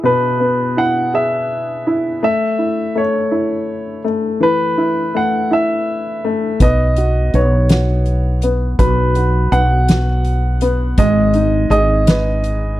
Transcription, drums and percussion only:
6.60 kick, closed hi-hat
6.96 closed hi-hat
7.34 closed hi-hat
7.69 snare, closed hi-hat
8.06 closed hi-hat
8.42 closed hi-hat
8.79 kick, closed hi-hat
9.15 closed hi-hat
9.52 closed hi-hat
9.88 snare, closed hi-hat
10.25 closed hi-hat
10.61 closed hi-hat
10.98 kick, closed hi-hat
11.34 closed hi-hat
11.71 closed hi-hat
12.07 snare, closed hi-hat
12.44 closed hi-hat

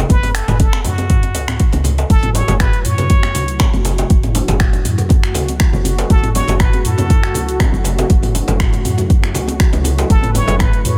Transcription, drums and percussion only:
0.09 kick, closed hi-hat, high conga, djembe bass, cabasa
0.23 open hi-hat, muted conga, djembe tone, low conga, cabasa
0.35 finger snap, open hi-hat, cabasa
0.48 closed hi-hat, mid tom, djembe slap, djembe tone, cabasa
0.60 kick, closed hi-hat, muted conga, djembe bass, cabasa
0.73 finger snap, closed hi-hat, djembe tone, cabasa
0.84 open hi-hat, high conga, low conga, cabasa
0.98 closed hi-hat, muted conga, djembe tone, cabasa
1.10 kick, closed hi-hat, mid tom, high conga, cabasa
1.23 closed hi-hat, djembe tone, cabasa
1.35 open hi-hat, djembe slap, muted conga, cabasa
1.48 finger snap, mid tom, djembe tone, cabasa
1.60 kick, closed hi-hat, cabasa
1.72 closed hi-hat, djembe slap, muted conga, djembe tone, cabasa
1.84 open hi-hat, high conga, low conga, cabasa
1.98 closed hi-hat, djembe slap, djembe tone, cabasa
2.10 kick, closed hi-hat, cabasa
2.23 closed hi-hat, mid tom, muted conga, djembe bass, cabasa
2.34 open hi-hat, djembe tone, low conga, cabasa
2.48 closed hi-hat, djembe slap, low conga, cabasa
2.60 finger snap, kick, closed hi-hat, mid tom, djembe tone, cabasa
2.73 closed hi-hat, cabasa
2.85 mid tom, open hi-hat, cabasa
2.98 closed hi-hat, muted conga, djembe tone, high conga, cabasa
3.10 kick, closed hi-hat, cabasa
3.23 finger snap, djembe tone, cabasa
3.35 open hi-hat, muted conga, high conga, cabasa
3.48 closed hi-hat, cabasa
3.59 finger snap, kick, closed hi-hat, djembe tone, low conga, cabasa
3.73 muted conga, djembe bass, cabasa
3.85 open hi-hat, djembe slap, djembe tone, high conga, cabasa
3.98 closed hi-hat, djembe slap, high conga, cabasa
4.10 kick, closed hi-hat, cabasa
4.23 closed hi-hat, mid tom, muted conga, djembe tone, djembe bass, cabasa
4.35 open hi-hat, low conga, cabasa
4.48 closed hi-hat, djembe slap, djembe tone, low conga, cabasa
4.60 finger snap, kick, closed hi-hat, mid tom, cabasa
4.73 closed hi-hat, low conga, cabasa
4.85 mid tom, open hi-hat, djembe tone, cabasa
4.98 closed hi-hat, muted conga, high conga, cabasa
5.09 kick, closed hi-hat, djembe tone, cabasa
5.23 finger snap, cabasa
5.34 open hi-hat, muted conga, djembe slap, high conga, cabasa
5.48 closed hi-hat, djembe tone, cabasa
5.60 finger snap, kick, closed hi-hat, cabasa
5.73 muted conga, djembe tone, high conga, cabasa
5.84 open hi-hat, high conga, djembe bass, cabasa
5.98 closed hi-hat, djembe slap, cabasa
6.10 kick, closed hi-hat, djembe tone, cabasa
6.23 closed hi-hat, mid tom, muted conga, djembe bass, cabasa
6.35 open hi-hat, djembe tone, low conga, cabasa
6.48 closed hi-hat, djembe slap, low conga, cabasa
6.59 finger snap, kick, closed hi-hat, mid tom, muted conga, cabasa
6.73 closed hi-hat, djembe tone, cabasa
6.85 mid tom, open hi-hat, cabasa
6.98 closed hi-hat, muted conga, high conga, djembe tone, cabasa
7.10 kick, closed hi-hat, cabasa
7.23 finger snap, cabasa
7.34 open hi-hat, muted conga, high conga, djembe tone, cabasa
7.49 closed hi-hat, cabasa
7.60 finger snap, kick, closed hi-hat, djembe tone, low conga, cabasa
7.72 muted conga, djembe bass, cabasa
7.84 open hi-hat, djembe slap, high conga, cabasa
7.98 closed hi-hat, djembe slap, high conga, djembe tone, cabasa
8.10 kick, closed hi-hat, cabasa
8.23 mid tom, open hi-hat, muted conga, djembe tone, djembe bass, cabasa
8.35 open hi-hat, low conga, cabasa
8.48 closed hi-hat, djembe slap, low conga, cabasa
8.60 finger snap, kick, closed hi-hat, mid tom, djembe tone, cabasa
8.73 closed hi-hat, low conga, cabasa
8.85 mid tom, open hi-hat, djembe tone, cabasa
8.98 closed hi-hat, muted conga, high conga, cabasa
9.10 kick, closed hi-hat, cabasa
9.22 finger snap, djembe tone, cabasa
9.34 open hi-hat, djembe slap, muted conga, high conga, cabasa
9.48 closed hi-hat, djembe tone, cabasa
9.60 finger snap, kick, closed hi-hat, cabasa
9.73 closed hi-hat, djembe slap, muted conga, high conga, cabasa
9.84 open hi-hat, high conga, djembe tone, djembe bass, cabasa
9.98 closed hi-hat, djembe slap, cabasa
10.10 kick, closed hi-hat, cabasa
10.22 closed hi-hat, mid tom, muted conga, djembe bass, cabasa
10.35 open hi-hat, djembe tone, low conga, cabasa
10.48 closed hi-hat, djembe slap, low conga, cabasa
10.59 finger snap, kick, closed hi-hat, mid tom, djembe tone, cabasa
10.73 closed hi-hat, cabasa
10.85 mid tom, open hi-hat, cabasa

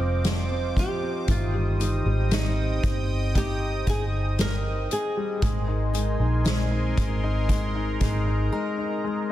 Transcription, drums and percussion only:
0.24 snare, closed hi-hat
0.77 kick, closed hi-hat
1.28 kick, closed hi-hat
1.81 closed hi-hat
2.31 snare, closed hi-hat
2.83 kick, closed hi-hat
3.35 kick, closed hi-hat
3.87 kick, closed hi-hat
4.39 snare, closed hi-hat
4.91 closed hi-hat
5.42 kick, closed hi-hat
5.95 closed hi-hat
6.45 snare, closed hi-hat
6.97 kick, closed hi-hat
7.49 kick, closed hi-hat
8.01 kick, closed hi-hat

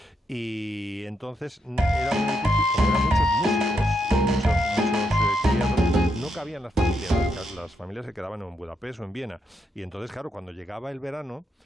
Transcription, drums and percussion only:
1.78 bombo low, bombo rim, high conga, high timbale, long guiro
2.11 bombo rim, high conga, high timbale, short guiro
2.28 bombo rim, high timbale, short guiro
2.45 bombo rim, high conga, high timbale, long guiro
2.78 bombo low, bombo rim, high conga, high timbale, low timbale, short guiro
2.95 bombo rim, high timbale, short guiro
3.11 bombo low, bombo rim, high conga, high timbale, long guiro
3.44 bombo rim, high conga, high timbale, short guiro
3.60 bombo rim, high timbale, short guiro
3.77 bombo rim, high conga, high timbale, long guiro
4.11 bombo low, bombo rim, high conga, high timbale, low timbale, short guiro
4.27 bombo rim, high timbale, short guiro
4.43 bombo low, bombo rim, high conga, high timbale, long guiro
4.77 bombo rim, high conga, high timbale, short guiro
4.94 bombo rim, high timbale, short guiro
5.11 bombo rim, high conga, high timbale, long guiro
5.44 bombo low, bombo rim, high conga, high timbale, low timbale, short guiro
5.61 bombo rim, high timbale, short guiro
5.77 bombo low, low conga, high timbale, long guiro
5.94 bombo low, low conga, high timbale, long guiro
6.77 bombo low, low conga, high timbale, long guiro
7.10 bombo low, low conga, low timbale, long guiro

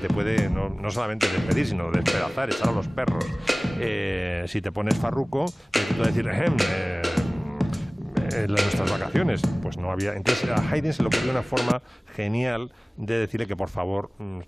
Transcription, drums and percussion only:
0.10 kick
0.38 kick, closed hi-hat
0.95 closed hi-hat
1.23 snare, clap
1.38 kick
1.51 kick, closed hi-hat
1.94 kick
2.07 snare, clap, closed hi-hat
2.51 snare
2.64 kick, closed hi-hat
3.08 kick
3.21 cross-stick, closed hi-hat
3.49 snare, clap
3.64 kick
4.91 kick, closed hi-hat
5.47 closed hi-hat
5.75 snare, clap
5.91 kick
6.04 kick, closed hi-hat
6.47 kick
6.60 snare, clap, closed hi-hat
7.04 snare
7.17 kick, closed hi-hat
7.61 kick
7.74 closed hi-hat
8.17 kick
8.31 closed hi-hat
8.59 snare, clap
8.74 kick
8.87 snare, closed hi-hat
9.16 kick
9.44 kick, closed hi-hat
10.00 closed hi-hat
10.28 snare, clap
10.43 kick
10.57 kick, closed hi-hat
11.00 kick
11.13 snare, clap, closed hi-hat
11.57 snare

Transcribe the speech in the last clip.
te puede no, no solamente despedir, sino despedazar, echar a los perros. Eh, si te pones farruco, vete tú a decir, eh, en nuestras vacaciones, pues no había. Entonces a Haydn se le ocurrió una forma genial de decirle que por favor mm,